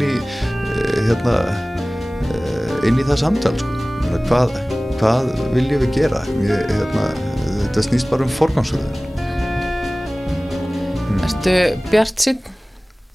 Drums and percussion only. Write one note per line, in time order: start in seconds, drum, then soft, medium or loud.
0.19 kick soft
0.19 snare soft
0.41 kick medium
0.41 cross-stick medium
0.41 snare soft
0.64 snare soft
0.86 snare soft
1.08 kick soft
1.08 cross-stick medium
1.08 snare soft
1.30 kick medium
1.30 snare soft
1.53 snare soft
1.76 cross-stick medium
1.76 snare soft
1.99 kick soft
1.99 snare soft
2.21 kick medium
2.21 snare soft
2.45 snare soft
2.67 cross-stick medium
2.67 snare soft
2.89 kick soft
2.89 snare soft
3.11 kick medium
3.11 snare soft
3.34 cross-stick medium
3.34 snare soft
3.56 snare soft
3.78 kick soft
3.78 snare soft
4.00 kick medium
4.00 cross-stick soft
4.00 snare soft
4.23 snare soft
4.46 snare soft
4.68 kick soft
4.68 cross-stick medium
4.68 snare soft
4.90 kick medium
4.90 snare soft
5.12 snare soft
5.35 cross-stick medium
5.35 snare soft
5.57 kick soft
5.57 snare soft
5.79 kick soft
5.79 snare soft
6.02 snare soft
6.23 cross-stick medium
6.23 snare soft
6.46 kick soft
6.46 snare soft
6.68 kick medium
6.68 snare soft
6.91 cross-stick medium
6.91 snare soft
7.14 snare soft
7.36 kick soft
7.36 snare soft
7.58 kick medium
7.58 cross-stick medium
7.58 snare soft
7.81 snare soft
8.03 snare soft
8.26 kick soft
8.26 cross-stick medium
8.26 snare soft
8.48 kick medium
8.48 snare soft
8.71 snare soft
8.93 cross-stick medium
8.93 snare soft
9.16 kick soft
9.16 snare soft
9.37 kick medium
9.37 snare soft
9.60 snare soft
9.83 cross-stick medium
9.83 snare soft
10.05 kick soft
10.05 snare soft
10.27 kick medium
10.27 snare soft
10.49 cross-stick medium
10.49 snare soft
10.72 snare soft
10.94 kick soft
10.94 snare soft
11.17 kick medium
11.17 cross-stick medium
11.17 snare soft
11.39 snare soft
11.62 snare soft
11.84 kick soft
11.84 cross-stick medium
11.84 snare soft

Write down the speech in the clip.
í uh, hérna uh, inn í það samtal sko. Ég meina hvað, hvað viljum við gera? Ég, hérna, þetta snýst bara um forgangsröðun Hmm. Erstu bjart sín